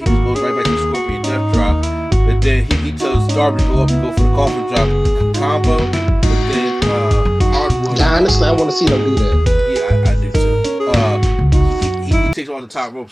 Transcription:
<<
  \new Staff \with { instrumentName = "Alto saxophone" } { \time 7/8 \key gis \minor \tempo 4 = 102 fis'8 gis'4 fis'8 dis'4 e'8 | fis'8 r4 fis'8 dis'4 e'8 | fis'4 gis'4 fis'4 e'8 | fis'4 gis'4 fis'4 e'8 |
fis'4 gis'4 b'4 r8 | ais'8. gis'16 fis'4 fis'4 e'8 | }
  \new Staff \with { instrumentName = "Grand piano" } { \time 7/8 \key gis \minor ais8 cis'8 ais4 cis'8 ais4 | fis'4 r8 dis'8 cis'4 b8 | b8 dis'8 b4 dis'8 b4 | dis'8 b4 r8 dis'4 dis'8 |
gis'8 fis'8 dis'8 gis'4 gis'4 | dis'8 cis'4 r8 dis'4 dis'8 | }
  \new Staff \with { instrumentName = "Upright bass" } { \clef bass \time 7/8 \key gis \minor gis,,8 r8 dis,8 r16 gis,4 dis,8. | gis,,4 dis,8 r16 gis,4 cis,8 r16 | gis,,8 r8 fis,,8 r16 gis,4 fis,8. | gis,8 r8 gis,8. fis,8 r16 b,8. fis,16 |
gis,8 r8 gis,8. dis,8 r8 gis,8. | gis,8 r8 gis,8. cis,8 r16 fis,8. cis,16 | }
  \new DrumStaff \with { instrumentName = "Drums" } \drummode { \time 7/8 <hh bd>8 hh8 <hh sn>8 hh8 hh8 <hh bd>8 hh8 | <hh bd>8 <hh sn>8 <hh sn>8 hh8 hh8 <hh bd sn>8 hh8 | <hh bd>8 <hh sn>8 <hh sn>8 <hh bd>8 hh8 <hh bd sn>16 sn16 <hh sn>16 bd16 | <cymc hh bd>8 <hh sn>8 <hh sn>8 <hh bd>8 <hh bd>8 hh8 <hh bd sn>8 |
<hh bd>8 hh8 <hh sn>8 <hh bd>8 <hh bd>8 hh8 <hh bd>8 | <hh bd>8 hh8 <hh sn>8 <hh bd sn>8 <hh bd>8 hh8 <hh bd>8 | }
>>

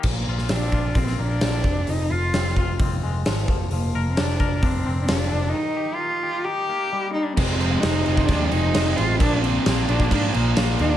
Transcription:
<<
  \new Staff \with { instrumentName = "Cello" } { \time 4/4 \key bes \mixolydian \tempo 4 = 131 bes4 d'4 c'8 d'4. | ees'8 f'4 r2 r8 | bes4 d'4 c'4 d'4 | ees'4 f'4 g'4. ees'16 d'16 |
c'4 ees'4 d'8 ees'4 f'8 | d'8 c'4 d'8 d'8 bes4 ees'16 d'16 | }
  \new Staff \with { instrumentName = "Clean electric guitar" } { \time 4/4 \key bes \mixolydian bes,8 f'8 c'8 f'8 c'8 bes8 d8 f,8 | f,8 f'8 c'8 f'8 c'8 aes8 f8 f8 | f8 bes'8 d'8 bes'8 d'8 c'8 f8 d'8 | ees8 g'8 ees'8 g'8 ees'8 bes8 g8 ees'8 |
r1 | r1 | }
  \new Staff \with { instrumentName = "Overdriven electric guitar" } { \clef bass \time 4/4 \key bes \mixolydian r1 | r1 | r1 | r1 |
<f, c f aes c'>8 <f aes c'>8 <c f aes c'>8 <f aes c'>8 <f, c f aes c'>8 <f aes c'>8 <c f aes c'>4 | <bes, f bes d'>8 <f bes d'>8 <bes, f bes d'>8 <f bes d'>8 <bes, f bes d'>8 <f bes d'>8 <bes, f bes d'>4 | }
  \new Staff \with { instrumentName = "Picked electric bass" } { \clef bass \time 4/4 \key bes \mixolydian bes,,8 bes,,8 bes,,8 bes,,8 bes,,8 bes,,8 bes,,8 f,,8 | f,,8 f,,8 f,,8 f,,8 f,,8 f,,8 aes,,8 f,,8 | f,,8 f,,8 f,,8 f,,8 f,,8 f,,8 f,,8 f,,8 | r1 |
f,,4 f,,8 f,,8 ees,8 f,,8 f,,8 a,,8 | bes,,4 bes,,8 bes,,8 aes,8 bes,,8 bes,,8 ees,8 | }
  \new DrumStaff \with { instrumentName = "Drums" } \drummode { \time 4/4 <cymc bd>8. sn16 <hho sn>8 bd8 <hho bd>16 sn8. <hho sn>8 bd8 | hho4 <hho sn>8 bd8 <hho bd>4 <hho sn>8 bd8 | hho4 <hho sn>8 bd8 <hho bd>4 <hho sn>4 | r4 r4 r4 r4 |
<cymc bd>8 cymc8 <cymc sn>8 cymc16 bd16 <cymc bd>8 cymc8 <cymc sn>8 cymc8 | <cymc bd>8 cymc8 <cymc sn>8 cymc16 bd16 <cymc bd>8 cymc8 <cymc sn>8 cymc8 | }
>>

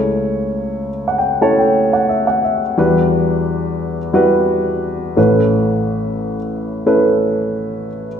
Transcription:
<<
  \new Staff \with { instrumentName = "Upright piano" } { \time 4/4 \key a \mixolydian \tempo 4 = 88 << { r4 \tuplet 3/2 { r8. fis''16 g''8 } a''16 g''8 fis''16 e''16 fis''16 e''8 | r1 | r1 | } \\ { <a cis' e' cis''>4~ <a cis' e' cis''>16 r8. <a cis' e' cis''>4.~ <a cis' e' cis''>16 r16 | <g e' fis' b'>4.~ <g e' fis' b'>16 r16 <g e' fis' b'>4. <a cis' e' b'>8~ | <a cis' e' b'>4~ <a cis' e' b'>16 r8. <a cis' e' b'>4.~ <a cis' e' b'>16 r16 | } >> }
  \new Staff \with { instrumentName = "Upright piano" } { \clef bass \time 4/4 \key a \mixolydian <cis, cis>2.~ <cis, cis>8 r8 | <e, e>2.~ <e, e>8 <a,, a,>8~ | <a,, a,>2.~ <a,, a,>8 r8 | }
>>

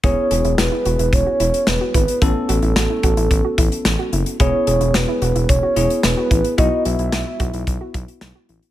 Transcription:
<<
  \new Staff \with { instrumentName = "Soft synth lead" } { \time 4/4 \key e \major \tempo 4 = 110 cis''4 b'4 cis''4 b'8 b'8 | a'4 a'2~ a'8 r8 | cis''4 b'4 cis''4 b'4 | dis''8 e''2 r4. | }
  \new Staff \with { instrumentName = "Synth arpeggio sound" } { \time 4/4 \key e \major e'8 gis'16 e'16 fis'16 e'16 fis'16 e'8 fis'16 e'8 r16 fis'16 e'8 | e'8 fis'16 e'16 fis'16 e'16 fis'16 e'8 fis'16 e'8 r16 fis'16 e'8 | e'8 gis'16 e'16 fis'16 e'16 fis'16 e'8 fis'16 e'8 r16 fis'16 e'8 | e'8 fis'16 e'16 fis'16 e'16 fis'16 e'8 fis'16 e'8 r16 fis'16 e'8 | }
  \new Staff \with { instrumentName = "Tine electric piano" } { \time 4/4 \key e \major <b e' gis'>1 | <b cis' a'>1 | <b e' gis'>2~ <b e' gis'>8 <b e' gis'>4. | <b e' fis'>1 | }
  \new Staff \with { instrumentName = "Analog synth bass" } { \clef bass \time 4/4 \key e \major e,,16 r16 e,,16 e,,16 e,,16 r16 e,,16 e,,16 e,,16 r16 e,,16 r16 e,,16 r16 gis,,16 r16 | a,,16 r16 a,,16 a,,16 a,,16 r16 a,,16 a,,16 a,,16 r16 a,,16 r16 a,,16 r16 fis,,16 r16 | e,,16 r16 e,,16 e,,16 e,,16 r16 e,,16 e,,16 e,,16 r16 e,,16 r16 e,,16 r16 a,,16 r16 | b,,16 r16 b,,16 b,,16 b,,16 r16 b,,16 b,,16 b,,16 r16 b,,16 r16 b,,16 r16 a,,16 r16 | }
  \new DrumStaff \with { instrumentName = "Drums" } \drummode { \time 4/4 <hh bd>8 hh16 hh16 <hh sn>8 hh16 hh16 <hh bd>8 hh16 hh16 <hh sn>8 <hh bd>16 hh16 | <hh bd>8 hh16 hh16 <hh sn>8 <hh bd>16 hh16 <hh bd>8 <hh bd>16 hh16 <hh sn>8 hh16 hh16 | <hh bd>8 hh16 hh16 <hh sn>8 hh16 hh16 <hh bd>8 hh16 hh16 <hh sn>8 <hh bd>16 hh16 | <hh bd>8 hh16 hh16 <hh sn>8 <hh bd>16 hh16 <hh bd>8 <hh bd>16 hh16 <hh sn>8 hh16 hh16 | }
>>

